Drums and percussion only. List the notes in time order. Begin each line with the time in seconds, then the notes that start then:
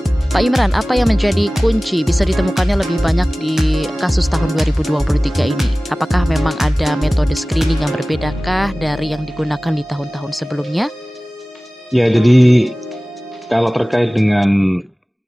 0.06 kick, closed hi-hat, shaker
0.21 snare, closed hi-hat
0.31 snare, open hi-hat, shaker
0.46 closed hi-hat
0.56 kick, snare, clap, closed hi-hat, shaker
0.71 closed hi-hat
0.81 open hi-hat, shaker
0.96 closed hi-hat
1.06 kick, closed hi-hat, shaker
1.22 snare
1.32 snare, open hi-hat, shaker
1.47 closed hi-hat
1.57 kick, snare, clap, closed hi-hat, shaker
1.72 closed hi-hat
1.82 open hi-hat, shaker
1.97 closed hi-hat
2.07 kick, closed hi-hat, shaker
2.22 closed hi-hat
2.32 snare, open hi-hat, shaker
2.48 closed hi-hat
2.57 kick, snare, clap, closed hi-hat, open hi-hat
2.73 closed hi-hat
2.83 clap, open hi-hat, shaker
2.98 closed hi-hat
3.08 kick, closed hi-hat, shaker
3.23 closed hi-hat
3.33 open hi-hat, shaker
3.48 snare, closed hi-hat
3.58 kick, snare, clap, closed hi-hat, shaker
3.74 closed hi-hat
3.84 open hi-hat, shaker
3.99 closed hi-hat, open hi-hat
4.09 kick, closed hi-hat, shaker
4.24 snare, closed hi-hat
4.34 snare, open hi-hat, shaker
4.49 closed hi-hat
4.59 kick, snare, clap, closed hi-hat, shaker
4.75 closed hi-hat
4.85 snare, open hi-hat, shaker
5.00 closed hi-hat
5.10 kick, closed hi-hat, shaker
5.25 snare
5.35 snare, open hi-hat, shaker
5.50 closed hi-hat
5.60 kick, snare, clap, closed hi-hat, shaker
5.75 closed hi-hat
5.85 open hi-hat
6.01 closed hi-hat
6.11 kick, closed hi-hat, shaker
6.26 closed hi-hat
6.36 snare, open hi-hat, shaker
6.51 snare, closed hi-hat, shaker
6.61 kick, snare, clap, closed hi-hat, open hi-hat
6.76 closed hi-hat
6.86 clap, open hi-hat, shaker
7.01 snare, closed hi-hat
7.11 kick, snare, closed hi-hat, shaker
7.27 closed hi-hat
7.37 snare, open hi-hat, shaker
7.52 kick, snare, closed hi-hat, shaker
7.62 kick, snare, clap, closed hi-hat, shaker
7.77 closed hi-hat
7.87 open hi-hat, shaker
8.02 closed hi-hat, open hi-hat
8.12 shaker
8.28 snare
8.38 snare, shaker
8.63 shaker
8.88 snare, shaker
9.13 shaker
9.28 snare
9.38 snare, shaker
9.64 shaker
9.89 shaker
10.14 shaker
10.39 snare, shaker
10.64 open hi-hat
10.90 shaker
11.15 shaker
11.40 shaker
11.55 snare
11.65 shaker
11.90 shaker
12.06 closed hi-hat
12.16 shaker
12.31 snare
12.41 snare, shaker
12.66 shaker
12.91 snare, shaker
13.17 shaker
13.32 snare
13.42 snare, shaker
13.67 shaker
13.92 shaker
14.17 shaker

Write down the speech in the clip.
Pak Imran, apa yang menjadi kunci bisa ditemukannya lebih banyak di kasus tahun 2023 ini? Apakah memang ada metode screening yang berbedakah dari yang digunakan di tahun-tahun sebelumnya? Ya, jadi kalau terkait dengan